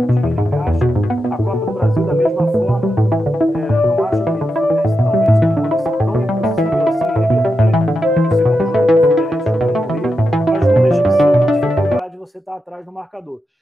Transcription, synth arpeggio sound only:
0.09 0.16 B2 medium
0.23 0.31 E2 medium
0.38 0.42 G#2 medium
0.52 0.57 D3 medium
0.67 0.74 E2 loud
0.81 0.85 B2 loud
0.95 1.03 G#2 medium
1.10 1.14 B3 medium
1.24 1.32 B2 medium
1.39 1.46 A2 medium
1.53 1.57 B2 medium
1.68 1.72 G3 medium
1.82 1.89 A2 loud
1.97 2.01 E3 loud
2.11 2.18 D3 medium
2.25 2.30 E4 medium
2.40 2.47 E3 medium
2.54 2.61 A2 medium
2.69 2.73 B2 medium
2.83 2.87 G3 medium
2.97 3.05 A2 loud
3.12 3.16 E3 loud
3.26 3.33 D3 medium
3.41 3.45 E4 medium
3.55 3.62 E3 medium
3.69 3.77 A2 medium
3.84 3.88 B2 medium
3.98 4.02 G3 medium
4.12 4.20 A2 loud
4.27 4.31 E3 loud
4.41 4.49 D3 medium
4.56 4.60 E4 medium
4.70 4.77 E3 medium
4.85 4.92 A2 medium
4.99 5.03 B2 medium
5.13 5.18 G3 medium
5.28 5.35 A2 loud
5.42 5.47 E3 loud
5.57 5.64 D3 medium
5.71 5.76 E4 medium
5.86 5.93 E3 medium
6.00 6.07 A2 medium
6.14 6.19 B2 medium
6.29 6.33 G3 medium
6.43 6.51 A2 loud
6.58 6.62 E3 loud
6.72 6.79 D3 medium
6.87 6.91 E4 medium
7.01 7.08 E3 medium
7.16 7.23 A2 medium
7.30 7.34 B2 medium
7.45 7.49 G3 medium
7.59 7.66 A2 loud
7.73 7.78 E3 loud
7.88 7.95 D3 medium
8.02 8.06 E4 medium
8.16 8.24 E3 medium
8.31 8.38 A2 medium
8.45 8.50 B2 medium
8.60 8.64 G3 medium
8.74 8.81 A2 loud
8.89 8.93 E3 loud
9.03 9.10 D3 medium
9.17 9.22 E4 medium
9.32 9.39 E3 medium
9.46 9.54 A2 medium
9.61 9.65 B2 medium
9.75 9.86 A3 medium
9.90 10.00 E3 medium
10.04 10.11 B2 medium
10.18 10.26 A2 medium
10.33 10.44 E3 loud
10.47 10.55 E4 medium
10.62 10.69 G2 medium
10.76 10.80 B2 medium
10.91 10.95 F3 medium
11.05 11.12 G2 loud
11.19 11.24 D3 loud
11.34 11.41 B2 medium
11.48 11.53 D4 medium
11.63 11.70 D3 medium
11.77 11.84 G2 medium
11.92 11.96 B2 medium

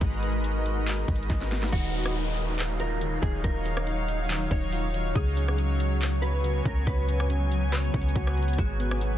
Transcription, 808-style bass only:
0.01 1.04 G#1 loud
1.08 1.29 G#1 loud
1.30 1.71 G#1 loud
1.73 3.19 D#1 loud
3.23 3.43 D#1 loud
3.44 4.47 D#1 loud
4.51 5.13 D#1 loud
5.15 6.61 C#2 loud
6.65 6.86 C#2 loud
6.87 7.90 C#2 loud
7.94 8.15 C#2 loud
8.16 8.57 C#2 loud
8.59 9.18 G#1 loud

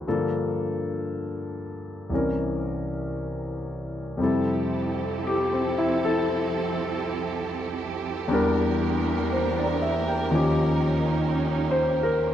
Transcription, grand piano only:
0.07 2.11 G2 soft
0.07 2.11 D3 soft
0.07 2.12 F3 soft
0.07 2.12 A#3 soft
0.07 2.12 A4 soft
2.10 4.19 C2 soft
2.10 4.17 C3 soft
2.10 4.20 E3 soft
2.14 4.21 C#4 soft
2.14 4.21 A#4 soft
4.17 8.28 F2 soft
4.17 8.29 C3 soft
4.17 8.29 G3 soft
4.22 5.77 E4 soft
4.22 6.03 A4 soft
5.27 5.58 G4 medium
5.53 5.88 C4 soft
5.78 6.01 E4 medium
6.05 7.56 A4 medium
8.28 10.31 E2 medium
8.28 10.31 E3 soft
8.28 10.32 G3 medium
8.28 10.32 D4 soft
8.33 10.33 A#4 medium
9.32 9.79 C5 soft
9.57 10.00 D5 soft
9.82 10.12 E5 soft
10.08 10.42 G5 soft
10.30 12.33 D#2 soft
10.30 12.34 D#3 soft
10.30 12.32 F3 soft
10.30 12.34 C#4 soft
10.35 12.34 G4 medium
11.71 12.01 C5 medium
12.03 12.34 A#4 medium

